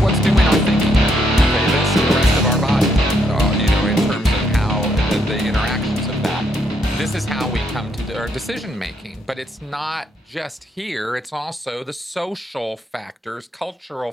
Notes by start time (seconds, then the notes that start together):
0.09 C#1 C#2 G#2
0.23 C#1 C#2 G#2, ride
0.37 D1 D2 A2, kick
0.52 C#1 C#2 G#2, snare, ride
0.67 C#1 C#2 G#2
0.80 C#1 C#2 G#2, ride
0.95 C#1 C#2 G#2, kick
1.08 D1 D2 A2 D3, ride
1.38 E1 E2 B2 E3, kick, ride
1.66 G1 G2 D3 G3, snare
1.96 E1 E2 B2 E3, snare
2.10 snare
2.22 C#1 C#2 G#2, kick, crash
2.39 C#1 C#2 G#2
2.52 ride
2.69 C#1 C#2 G#2
2.81 C#1 C#2 G#2, snare, ride
2.96 F#1 F#2 C#3, kick
3.10 C#1 C#2 G#2, ride
3.40 C#1 C#2 G#2, kick, ride
3.53 C#1 C#2 G#2
3.67 G#1 G#2 D#3, kick, ride
3.82 C#1 C#2 G#2
3.97 C#1 C#2 G#2, snare, ride
4.12 muted distorted electric guitar stroke, muted picked electric bass stroke
4.25 C#1 C#2 G#2, kick, ride
4.41 C#1 C#2 G#2
4.54 kick, ride
4.70 C#1 C#2 G#2
4.83 C#1 C#2 G#2, ride
4.97 D1 D2 A2, kick
5.11 C#1 C#2 G#2, snare, ride
5.26 C#1 C#2 G#2
5.39 C#1 C#2 G#2, ride
5.54 C#1 C#2 G#2, kick
5.67 C#1 C#2 G#2, ride
5.83 C#1 C#2 G#2
5.96 C#1 C#2 G#2, ride
6.12 C#1 C#2 G#2
6.24 E1 E2 B2, snare, ride
6.41 C#1 C#2 G#2
6.54 C#1 C#2 G#2, ride
6.70 C#1 C#2 G#2
6.83 C#1 C#2 G#2, kick, crash
6.99 C#1 C#2 G#2
7.12 ride
7.28 C#1 C#2 G#2
7.40 C#1 C#2 G#2, snare, ride
7.55 F#1 F#2 C#3, kick
7.69 C#1 C#2 G#2, ride
7.97 C#1 C#2 G#2, kick, ride
8.14 C#1 C#2 G#2
8.27 G#1 G#2 D#3, kick, ride
8.43 C#1 C#2 G#2
8.56 C#1 C#2 G#2, snare, ride
8.73 muted distorted electric guitar stroke, muted picked electric bass stroke
8.85 C#1 C#2 G#2, kick, ride
9.01 C#1 C#2 G#2
9.14 kick, ride
9.29 C#1 C#2 G#2
9.43 C#1 C#2 G#2, ride
9.57 D1 D2 A2, kick
9.72 C#1 C#2 G#2, snare, ride
9.87 C#1 C#2 G#2
10.00 C#1 C#2 G#2, ride
10.15 C#1 C#2 G#2, kick
10.29 D1 D2 A2 D3, ride
10.58 E1 E2 B2 E3, kick, ride
10.88 G1 G2 D3 G3, snare
11.03 high tom
11.16 E1 E2 B2 E3, mid tom
11.31 floor tom